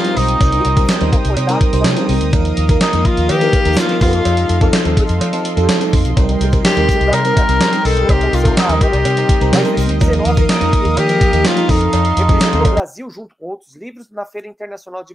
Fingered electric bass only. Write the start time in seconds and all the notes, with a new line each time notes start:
0.17 B1
0.41 C2
0.65 C2
1.01 D#2
1.25 C2
1.37 C3
1.73 C2
1.85 C3
2.09 C2
2.21 D2
2.33 D#2
2.58 D#2
2.93 F2
3.18 D#2
3.30 D#3
3.66 D#2
4.01 F2
4.25 F2
4.49 F2
4.85 D#2
5.09 F2
5.21 F3
5.57 F2
5.69 F3
5.93 F2
6.05 B1
6.17 C2
6.41 C2
6.77 D#2
7.01 C2
7.13 C3
7.49 C2
7.85 B1
8.09 C2
8.33 C2
8.69 D#2
8.93 C2
9.05 C3
9.41 C2
9.53 C3
9.77 C2
9.89 D2
10.01 D#2
10.25 D#2
10.61 F2
10.85 D#2
10.97 D#3
11.33 D#2
11.69 F2
11.93 F2
12.17 F2
12.53 D#2